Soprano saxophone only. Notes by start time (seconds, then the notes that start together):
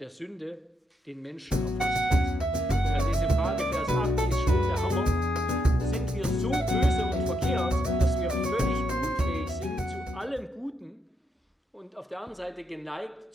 1.80 F#5
2.41 E5
2.71 F#5
3.00 C#5
3.13 E5
3.60 D5
3.73 C#5
3.88 B4
4.18 A4
4.32 C#5
4.48 B4
4.77 A4
4.92 G#4
6.53 F#5
6.61 E5
6.68 F#5
7.13 E5
7.43 F#5
7.72 C#5
7.86 E5
8.31 D5
8.45 C#5
8.90 C5
9.20 C#5
9.49 E5
9.63 G#5
9.78 F#5